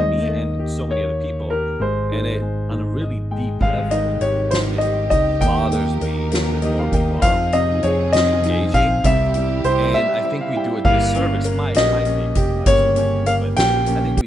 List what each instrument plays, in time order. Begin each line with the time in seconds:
Already playing: fingered electric bass D#2
0.00 upright piano D#3, grand piano D#5
0.29 upright piano A#3
0.59 upright piano G4
0.91 upright piano A#3, grand piano C#5
1.50 upright piano G4, grand piano A#4
1.80 fingered electric bass G#1, upright piano G#3, grand piano C5
2.11 upright piano D#4
2.42 upright piano G#3
2.71 upright piano D#4
3.01 upright piano D#5
3.31 upright piano G#3 G5
3.60 fingered electric bass G#1, string section C3 D#3 G4, steel-string acoustic guitar G3, upright piano G#3, grand piano F5, kick, crash
3.91 steel-string acoustic guitar D#4, upright piano D#4, grand piano D#5, closed hi-hat
4.21 fingered electric bass G#1, upright piano G4, grand piano C#5, closed hi-hat
4.51 steel-string acoustic guitar D#4, upright piano D#4, grand piano C5, snare, closed hi-hat
4.78 steel-string acoustic guitar C4, upright piano G4, grand piano D#5, closed hi-hat
5.10 fingered electric bass C#2, steel-string acoustic guitar D#4, upright piano D#4, grand piano D#5, kick, closed hi-hat
5.41 fingered electric bass D#2, string section D#3 D#4 A#4, upright piano D#3, steel-string acoustic guitar A#3, grand piano G5, kick, closed hi-hat
5.71 upright piano A#3, steel-string acoustic guitar D#4, closed hi-hat
6.01 fingered electric bass D#2, steel-string acoustic guitar A#3, upright piano A#4, closed hi-hat
6.31 upright piano A#3, steel-string acoustic guitar D#4, snare, closed hi-hat
6.62 steel-string acoustic guitar A#3, upright piano G4 D#5, closed hi-hat
6.79 upright piano F5
6.92 fingered electric bass D#2, upright piano A#3 G5, steel-string acoustic guitar D#4, kick, closed hi-hat
7.22 fingered electric bass F2, string section F3 G#4, upright piano F3, steel-string acoustic guitar C4, grand piano F5, kick, closed hi-hat
7.52 upright piano C3, steel-string acoustic guitar D#4, grand piano D#5, closed hi-hat
7.83 fingered electric bass F2, steel-string acoustic guitar C4, upright piano G#4, grand piano C#5, closed hi-hat
8.13 upright piano C4, steel-string acoustic guitar D#4, grand piano D#5, snare, closed hi-hat
8.43 steel-string acoustic guitar C4, upright piano D#4, closed hi-hat
8.74 fingered electric bass A#1, upright piano C4, steel-string acoustic guitar D#4, grand piano F5, kick, closed hi-hat
9.04 fingered electric bass C2, upright piano C3, string section C3 E4 G4, steel-string acoustic guitar G3, grand piano E5, kick, closed hi-hat
9.34 upright piano G3, steel-string acoustic guitar E4, closed hi-hat
9.64 fingered electric bass C2, steel-string acoustic guitar C4, upright piano G4, grand piano C5, closed hi-hat
9.94 upright piano G3, steel-string acoustic guitar E4, grand piano E5
10.25 steel-string acoustic guitar C4, upright piano E4 E5
10.41 upright piano F5
10.55 upright piano G3 G5, steel-string acoustic guitar E4
10.84 fingered electric bass G1, upright piano G3, steel-string acoustic guitar A#3, grand piano F5, kick, crash
11.14 steel-string acoustic guitar C#4, upright piano C#4, closed hi-hat
11.44 steel-string acoustic guitar A#3, upright piano A#4, closed hi-hat
11.74 fingered electric bass A#1, steel-string acoustic guitar C#4, upright piano G4, grand piano D#5, snare, closed hi-hat
12.05 steel-string acoustic guitar A#3, upright piano C#4, closed hi-hat
12.35 fingered electric bass F1, steel-string acoustic guitar G4, upright piano G4, kick, closed hi-hat
12.66 fingered electric bass G1, upright piano C#3, steel-string acoustic guitar A#3, grand piano C#5, kick, closed hi-hat
12.96 steel-string acoustic guitar C#4, upright piano C#4, closed hi-hat
13.26 steel-string acoustic guitar A#3, upright piano A#4, grand piano F5, closed hi-hat
13.56 fingered electric bass A#1, steel-string acoustic guitar C#4, upright piano G4, grand piano G5, snare, closed hi-hat
13.86 steel-string acoustic guitar A#3, upright piano C#4, closed hi-hat
14.17 fingered electric bass G1, steel-string acoustic guitar G4, upright piano G4, kick, closed hi-hat